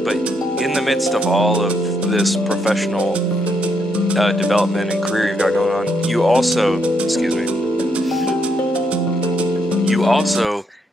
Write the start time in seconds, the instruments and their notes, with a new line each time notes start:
Already playing: kalimba E4 F4 G4 A4
0.10 kalimba C4 B4, maracas
0.26 kalimba C4, maracas
0.41 kalimba G5
0.57 kalimba G4 G5, maracas
0.74 kalimba C4, maracas
0.90 kalimba C5
1.06 kalimba C5 F5, maracas
1.22 kalimba F3 F4, maracas
1.39 kalimba F3
1.54 kalimba G4 A4, maracas
1.70 kalimba F4 A4, maracas
1.87 kalimba B4
2.02 kalimba G3 C5, maracas
2.19 kalimba G3, maracas
2.35 kalimba D5
2.51 kalimba D4 D5, maracas
2.67 kalimba G3, maracas
2.82 kalimba G4
2.98 kalimba C5, maracas
3.15 kalimba F3 F4, maracas
3.31 kalimba F3
3.46 kalimba G4 A4, maracas
3.63 kalimba F4 A4, maracas
3.80 kalimba B4
3.94 kalimba G3 C5, maracas
4.10 kalimba G3, maracas
4.27 kalimba D5
4.42 kalimba D4 D5, maracas
4.58 kalimba G3, maracas
4.75 kalimba G4
4.90 kalimba C5 D5, maracas
5.06 kalimba G4, maracas
5.23 kalimba D4
5.39 kalimba A4 B4, maracas
5.55 kalimba G4 B4
5.73 kalimba C5
5.87 kalimba E3 D5, maracas
6.03 kalimba E3, maracas
6.19 kalimba B4
6.35 kalimba B3 B4, maracas
6.51 kalimba E3, maracas
6.67 kalimba E4
6.83 kalimba A4 B4, maracas
6.99 kalimba E4, maracas
7.16 kalimba B3
7.31 kalimba F4 G4, maracas
7.47 kalimba E4 G4, maracas
7.64 kalimba A4
7.79 kalimba C4 B4, maracas
7.95 kalimba C4, maracas
8.11 kalimba G5
8.27 kalimba G4 G5, maracas
8.43 kalimba C4, maracas
8.59 kalimba C5
8.75 kalimba C5 F5, maracas
8.91 kalimba F3 F4, maracas
9.07 kalimba F3
9.23 kalimba G4 A4, maracas
9.38 kalimba F4 A4, maracas
9.56 kalimba B4
9.71 kalimba G3 C5, maracas
9.87 kalimba G3, maracas
10.03 kalimba D5
10.19 kalimba D4 D5, maracas
10.35 kalimba G3, maracas